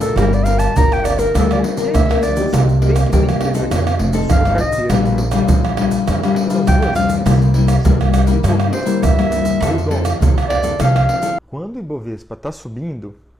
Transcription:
Already playing: nylon-string guitar A2
0.00 nylon-string guitar D4 F4 A#4, clarinet A4, pandeiro, shaker
0.16 upright bass G1, nylon-string guitar G3, clarinet A#4, pandeiro, tamborim, shaker, surdo
0.33 clarinet D5, pandeiro, shaker
0.43 nylon-string guitar D4 F4 A#4, clarinet F5, pandeiro, shaker
0.59 clarinet A5, pandeiro, tamborim, shaker
0.75 upright bass G1, nylon-string guitar D3 D4 F4 A#4, clarinet A#5, pandeiro, shaker, surdo
0.92 clarinet G5, pandeiro, tamborim, shaker
1.05 clarinet D5, pandeiro, tamborim, shaker
1.18 nylon-string guitar D4 F4 A#4, clarinet A#4, pandeiro, shaker
1.34 upright bass D2, nylon-string guitar G3 D4 F4 A#4, clarinet A4, pandeiro, tamborim, shaker, surdo
1.51 clarinet D5, pandeiro, tamborim, shaker
1.64 pandeiro
1.77 nylon-string guitar D4 F4 A#4, pandeiro, shaker
1.93 upright bass D2, nylon-string guitar D3, clarinet E5, pandeiro, tamborim, shaker, surdo
2.09 nylon-string guitar D4 F4 A#4, pandeiro, tamborim, shaker
2.23 clarinet D5, pandeiro, shaker
2.36 nylon-string guitar A#3 D#4 G4, pandeiro, shaker
2.53 upright bass C2, nylon-string guitar C3, pandeiro, tamborim, shaker, surdo
2.69 pandeiro, shaker
2.81 nylon-string guitar A#3 D#4 G4, pandeiro
2.96 pandeiro, tamborim, shaker
3.12 upright bass C2, nylon-string guitar G2 A#3 D#4 G4, pandeiro, shaker, surdo
3.29 pandeiro, tamborim, shaker
3.41 pandeiro, tamborim
3.54 nylon-string guitar C4 D#4 A4, pandeiro, shaker
3.71 upright bass F2, nylon-string guitar F3, pandeiro, tamborim, shaker, surdo
3.87 pandeiro, tamborim, shaker
3.99 upright bass F1, pandeiro
4.13 nylon-string guitar C4 D#4 A4, pandeiro, shaker
4.30 upright bass G1, nylon-string guitar C3, clarinet F5, pandeiro, tamborim, shaker, surdo
4.45 nylon-string guitar C4 D#4 A4, pandeiro, tamborim, shaker
4.58 upright bass A1, clarinet D#5, pandeiro
4.72 pandeiro, shaker
4.89 upright bass A#1, nylon-string guitar A#2 G3 D4 F4, pandeiro, tamborim, shaker, surdo
5.05 pandeiro, shaker
5.18 pandeiro
5.32 nylon-string guitar G3 D4 F4, pandeiro, tamborim, shaker
5.48 upright bass A#1, nylon-string guitar F3, pandeiro, shaker, surdo
5.65 pandeiro, tamborim, shaker
5.77 nylon-string guitar G3 D4 F4, pandeiro, tamborim
5.91 pandeiro, shaker
6.07 upright bass F2, nylon-string guitar A#2, pandeiro, tamborim, shaker, surdo
6.23 nylon-string guitar G3 D4 F4, pandeiro, tamborim, shaker
6.36 pandeiro
6.50 nylon-string guitar G3 D4 F4, pandeiro, shaker
6.67 upright bass F2, nylon-string guitar F3, clarinet G5, pandeiro, tamborim, shaker, surdo
6.82 pandeiro, tamborim, shaker
6.95 nylon-string guitar G3 D4 F4, clarinet F5, pandeiro, shaker
7.09 pandeiro, shaker
7.25 upright bass C2, nylon-string guitar C3 G3 A#3 E4, pandeiro, tamborim, shaker, surdo
7.42 pandeiro, shaker
7.54 nylon-string guitar G3 A#3 E4, pandeiro
7.68 pandeiro, tamborim, shaker
7.84 upright bass C2, nylon-string guitar G2 G3 A#3 E4, pandeiro, shaker, surdo
8.01 pandeiro, tamborim, shaker
8.14 pandeiro, tamborim, shaker
8.27 nylon-string guitar G3 A#3 E4, pandeiro, shaker
8.43 upright bass G2, nylon-string guitar C3 G3 A#3 E4, pandeiro, tamborim, shaker, surdo
8.60 pandeiro, tamborim, shaker
8.73 clarinet C5, pandeiro
8.85 nylon-string guitar G3 A#3 E4, pandeiro, shaker
9.02 upright bass E2, nylon-string guitar G2, clarinet E5, pandeiro, tamborim, shaker, surdo
9.18 nylon-string guitar G3 A#3 E4, pandeiro, tamborim, shaker
9.32 pandeiro, shaker
9.45 pandeiro, shaker
9.60 upright bass F2, nylon-string guitar F3 C4 E4 A4, pandeiro, tamborim, shaker, surdo
9.78 pandeiro, shaker
9.90 nylon-string guitar C4 E4 A4, pandeiro
10.05 pandeiro, tamborim, shaker
10.20 upright bass F2, nylon-string guitar C3 C4 E4 A4, pandeiro, shaker, surdo
10.38 pandeiro, tamborim, shaker
10.49 clarinet D5, pandeiro, tamborim
10.63 nylon-string guitar C4 E4 A4, pandeiro, shaker
10.79 upright bass C2, nylon-string guitar F3 C4 A4, clarinet F5, pandeiro, tamborim, shaker, surdo
10.96 pandeiro, tamborim, shaker
11.09 pandeiro
11.22 nylon-string guitar C4 E4 A4, pandeiro, shaker

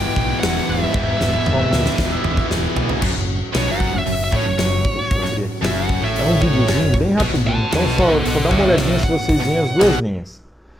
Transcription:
Already playing: distorted electric guitar E2 B2 E3 B3 E4 G4, tonewheel organ E3 B3, lead electric guitar G5
0.16 fingered electric bass B1, kick
0.40 fingered electric bass E1, lead electric guitar F#5, snare, open hi-hat
0.68 fingered electric bass E1, lead electric guitar E5
0.93 fingered electric bass E1, distorted electric guitar E2 B2 E3 B3 E4 G4, kick, high tom
1.20 fingered electric bass E1, snare
1.33 high tom
1.46 fingered electric bass E1, mid tom
1.70 fingered electric bass D2, distorted electric guitar E3 B3 E4 G4, snare
1.86 snare
1.98 fingered electric bass E1, kick, snare
2.24 fingered electric bass E1, mid tom
2.37 kick
2.50 fingered electric bass E1, snare
2.75 fingered electric bass B1, floor tom
2.89 floor tom
3.01 fingered electric bass F#1, distorted electric guitar F#2, tonewheel organ F#3 C#4 F#4, kick, crash
3.14 fingered electric bass F#1, distorted electric guitar F#2
3.54 fingered electric bass B1, distorted electric guitar B2, lead electric guitar C#5, snare, open hi-hat
3.67 fingered electric bass F#1, distorted electric guitar F#2
3.71 lead electric guitar F#5
3.80 kick
3.93 fingered electric bass F#1, distorted electric guitar F#2
3.98 lead electric guitar E5
4.06 fingered electric bass F#1, distorted electric guitar F#2, open hi-hat
4.24 lead electric guitar E5
4.32 fingered electric bass A1, distorted electric guitar A2, lead electric guitar C#5, kick
4.45 fingered electric bass F#1, distorted electric guitar F#2
4.57 fingered electric bass F#1, distorted electric guitar F#2, snare, open hi-hat
4.85 kick
5.11 kick, open hi-hat
5.23 muted distorted electric guitar stroke, muted fingered electric bass stroke, snare
5.61 fingered electric bass F#1, distorted electric guitar F#2, snare, open hi-hat
5.66 lead electric guitar E5
5.78 lead electric guitar F#5
5.89 kick
6.01 fingered electric bass A1, distorted electric guitar A2, lead electric guitar E5
6.16 open hi-hat
6.42 lead electric guitar C#5, kick
6.67 fingered electric bass F#1, distorted electric guitar F#2, snare, open hi-hat
6.80 fingered electric bass F#1, distorted electric guitar F#2
6.94 kick
7.18 fingered electric bass B1, distorted electric guitar B2, tonewheel organ B3 F#4 C#5, kick, crash
7.32 fingered electric bass B1, distorted electric guitar B2, snare
7.47 lead electric guitar F#5 A5
7.72 fingered electric bass E2, distorted electric guitar E3, lead electric guitar F#5 A5, snare, open hi-hat
7.84 fingered electric bass B1, distorted electric guitar B2
7.98 lead electric guitar A4 F#5, kick
8.11 fingered electric bass B1, distorted electric guitar B2
8.24 fingered electric bass B1, distorted electric guitar B2, lead electric guitar A4, open hi-hat
8.28 lead electric guitar F#5
8.49 fingered electric bass D2, distorted electric guitar D3, lead electric guitar C#5 E5, kick
8.63 fingered electric bass B1, distorted electric guitar B2
8.75 fingered electric bass B1, distorted electric guitar B2, lead electric guitar C#5 E5, snare, open hi-hat
9.03 lead electric guitar F#5, kick
9.28 tonewheel organ E4, kick, open hi-hat
9.40 muted distorted electric guitar stroke, muted fingered electric bass stroke, snare
9.80 fingered electric bass B1, distorted electric guitar B2, snare, open hi-hat

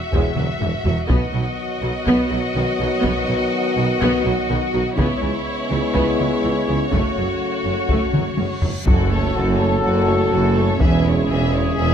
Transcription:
Already playing: violin section F#4 E5
0.11 tuba E1, double bass section E1, cello section E2, trombone section E3 F#3, viola section G#3, french horn section B3 G#4, taiko
0.36 tuba E1, double bass section E1, cello section E2, viola section F#3, taiko mid
0.61 double bass section E1, tuba E1, cello section E2, viola section E3, taiko low-mid
0.85 tuba E1, double bass section E1, cello section E2, viola section F#3, taiko low
1.08 double bass section B1, tuba B1, cello section B2, trombone section D#3 F#3, viola section B3, french horn section B3 F#4, violin section F#4 D#5, taiko
1.33 double bass section B1, tuba B1, cello section B2, viola section F#3
1.82 double bass section B1, tuba B1, cello section B2, viola section F#3
2.06 double bass section B1, tuba B1, cello section B2, viola section B3, taiko
2.30 double bass section B1, tuba B1, cello section B2, viola section F#3
2.55 double bass section B1, tuba B1, cello section B2, viola section D#3
2.79 tuba B1, double bass section B1, cello section B2, viola section F#3
3.03 tuba B1, double bass section B1, cello section B2, viola section B3, taiko
3.28 tuba B1, double bass section B1, cello section B2, viola section F#3
3.76 double bass section B1, tuba B1, cello section B2, viola section F#3
4.00 double bass section B1, tuba B1, cello section B2, viola section B3, taiko
4.25 double bass section B1, tuba B1, cello section B2, viola section F#3
4.49 tuba B1, double bass section B1, cello section B2, viola section D#3
4.73 tuba B1, double bass section B1, cello section B2, viola section F#3
4.96 double bass section C#2, tuba C#2, trombone section C#3 G#3, cello section C#3, french horn section B3 E4, viola section B3, violin section E4 C#5, taiko
5.21 double bass section C#2, tuba C#2, cello section C#3, viola section G#3
5.70 double bass section C#2, tuba C#2, cello section C#3, viola section G#3
5.94 double bass section C#2, tuba C#2, cello section C#3, viola section B3, taiko
6.19 double bass section C#2, tuba C#2, cello section C#3, viola section G#3
6.43 double bass section C#2, tuba C#2, cello section C#3, viola section E3
6.68 double bass section C#2, tuba C#2, cello section C#3, viola section G#3
6.89 tuba F#1, double bass section F#1, cello section F#2, trombone section F#3, french horn section A3 F#4, viola section A3, violin section F#4, taiko, reverse cymbal
7.16 tuba F#1, double bass section F#1, cello section F#2, viola section F#3
7.65 tuba F#1, double bass section F#1, cello section F#2, viola section F#3
7.89 tuba F#1, double bass section F#1, cello section F#2, viola section A3, taiko
8.13 double bass section F#1, tuba F#1, cello section F#2, viola section F#3, taiko mid
8.37 tuba F#1, double bass section F#1, cello section F#2, viola section C#3, taiko high
8.61 double bass section F#1, tuba F#1, cello section F#2, viola section F#3, taiko low
8.85 double bass section F#1, tuba F#1, cello section F#2, trombone section C#3 F#3, viola section F#3, french horn section C#4 F#4, violin section F#4 A4, trumpet section A4, taiko, impact
9.10 viola section A3, violin section A4 C#5
9.34 tuba F#1, double bass section F#1, cello section F#2, viola section F#3, violin section F#4 A4
9.58 viola section A3, violin section A4 C#5
9.83 double bass section F#1, tuba F#1, cello section F#2, viola section F#3, violin section F#4 A4
10.08 viola section A3, violin section A4 C#5
10.31 double bass section F#1, tuba F#1, cello section F#2, viola section F#3, violin section F#4 A4
10.57 viola section A3, violin section A4 C#5
10.79 double bass section E1, tuba E1, cello section E2, viola section E3, trombone section G#3, french horn section E4, trumpet section G#4, violin section G#4 E5, taiko
11.05 viola section G#3, violin section E4 C#5
11.29 double bass section E1, tuba E1, cello section E2, viola section E3, violin section G#4 E5
11.53 viola section G#3, violin section E4 C#5
11.76 double bass section E1, tuba E1, cello section E2, viola section E3, violin section G#4 E5

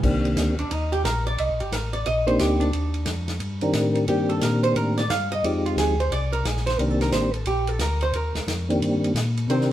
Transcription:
0.03 tonewheel organ C2 D#3 A#3 C4 D4 G4, kick, crash
0.25 ride
0.37 tonewheel organ D2, snare, hi-hat pedal, ride
0.59 tonewheel organ D2, hollow-body jazz guitar D4, ride
0.71 tonewheel organ D#2, hollow-body jazz guitar D#4, ride
0.92 hollow-body jazz guitar G4, ride
1.04 tonewheel organ A#1, hollow-body jazz guitar A#4, snare, hi-hat pedal, ride
1.27 hollow-body jazz guitar D5, ride
1.38 tonewheel organ C2, hollow-body jazz guitar D#5, ride
1.49 tonewheel organ A#1
1.60 tonewheel organ G1, hollow-body jazz guitar G4, ride
1.72 tonewheel organ A1, hollow-body jazz guitar A#4, snare, hi-hat pedal, ride
1.93 hollow-body jazz guitar D5, ride
2.06 tonewheel organ A#1, hollow-body jazz guitar D#5, ride
2.27 tonewheel organ A#3 C4 D4 D#4 G4, hollow-body jazz guitar C5, ride
2.39 tonewheel organ D2, hollow-body jazz guitar G4, snare, hi-hat pedal, ride
2.60 hollow-body jazz guitar D4, ride
2.73 tonewheel organ D#2, ride
2.94 ride
3.06 tonewheel organ F2, snare, hi-hat pedal, ride
3.28 snare, ride
3.40 tonewheel organ G2, ride
3.61 tonewheel organ D#3 C4 D4 G4 A#4, ride
3.73 tonewheel organ A2, snare, hi-hat pedal, ride
3.95 ride
4.08 tonewheel organ G2 D#3 A#3 C4 D4 G4, hollow-body jazz guitar G4, ride
4.29 hollow-body jazz guitar A4, ride
4.41 tonewheel organ A#2, hollow-body jazz guitar A#4, snare, hi-hat pedal, ride
4.63 hollow-body jazz guitar C5, ride
4.76 tonewheel organ A2, hollow-body jazz guitar A#4, ride
4.97 hollow-body jazz guitar D5, snare, ride
5.10 tonewheel organ G2, hollow-body jazz guitar F5, snare, hi-hat pedal, ride
5.32 hollow-body jazz guitar D#5, ride
5.44 tonewheel organ F2 F3 G#3 C4 D#4 G4, hollow-body jazz guitar D5, ride
5.66 hollow-body jazz guitar F4, ride
5.77 tonewheel organ D2, hollow-body jazz guitar G#4, snare, hi-hat pedal, ride
6.00 hollow-body jazz guitar C5, ride
6.10 tonewheel organ C2, hollow-body jazz guitar D5, ride
6.32 hollow-body jazz guitar A#4, ride
6.44 tonewheel organ A#1, hollow-body jazz guitar G#4, snare, hi-hat pedal, ride
6.57 snare
6.66 hollow-body jazz guitar C5, snare, ride
6.79 tonewheel organ C2 D#3 A#3 C4 D4 G4, hollow-body jazz guitar A#4, ride
6.90 hollow-body jazz guitar A4
7.01 hollow-body jazz guitar A#4, snare, ride
7.12 tonewheel organ A1, hollow-body jazz guitar C5, snare, hi-hat pedal, ride
7.34 hollow-body jazz guitar A4, ride
7.45 tonewheel organ A#1, hollow-body jazz guitar G4, ride
7.67 hollow-body jazz guitar A4, ride
7.79 tonewheel organ D2, hollow-body jazz guitar A#4, snare, hi-hat pedal, ride
8.01 hollow-body jazz guitar C5, ride
8.13 tonewheel organ D#2, hollow-body jazz guitar A#4, ride
8.34 tonewheel organ D#2, snare, ride
8.47 tonewheel organ F2, snare, hi-hat pedal, ride
8.69 tonewheel organ D#3 A#3 C4 D4 G4, ride
8.81 tonewheel organ G2, ride
9.04 ride
9.14 tonewheel organ A#2, snare, hi-hat pedal, ride
9.37 ride
9.48 tonewheel organ C3 D#3 C4 D4 G4 A#4, hollow-body jazz guitar C4 C5, ride
9.61 snare

